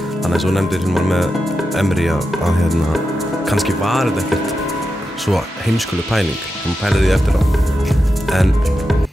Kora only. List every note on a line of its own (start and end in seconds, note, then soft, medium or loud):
0.00 0.59 G#3 loud
0.00 0.85 B3 medium
0.00 0.47 C#4 medium
0.00 0.10 E4 medium
0.00 1.22 G#4 medium
0.11 0.22 E4 medium
0.22 1.21 E4 medium
0.47 1.95 C#4 medium
0.60 0.95 G#3 medium
0.85 2.33 B3 medium
0.97 2.07 G#3 loud
1.21 1.59 E4 medium
1.34 2.71 G#4 loud
1.59 1.70 E4 medium
1.71 2.70 E4 medium
1.96 3.44 C#4 medium
2.09 2.44 G#3 medium
2.34 3.82 B3 medium
2.45 3.56 G#3 loud
2.70 3.07 E4 medium
2.83 4.20 G#4 loud
3.08 3.19 E4 medium
3.20 4.07 E4 medium
3.44 4.43 C#4 medium
3.58 4.55 G#3 medium
3.82 4.81 B3 medium
4.07 4.18 E4 medium
4.19 5.06 E4 medium
4.44 6.17 C#4 medium
4.57 6.91 G#3 medium
4.82 6.68 B3 medium
5.06 5.18 E4 medium
5.18 5.56 E4 medium
5.56 5.67 E4 medium
5.68 6.05 E4 medium
6.05 6.30 E4 medium
6.30 6.55 E4 medium
6.55 6.79 E4 medium
6.80 7.66 E4 medium
6.92 8.40 C#4 medium
7.05 7.40 G#3 medium
7.29 8.78 B3 medium
7.41 8.52 G#3 loud
7.66 8.03 E4 medium
7.79 9.05 G#4 medium
8.04 8.15 E4 medium
8.15 9.05 E4 medium
8.40 9.05 C#4 medium
8.53 8.89 G#3 medium
8.78 9.05 B3 medium
8.90 9.05 G#3 loud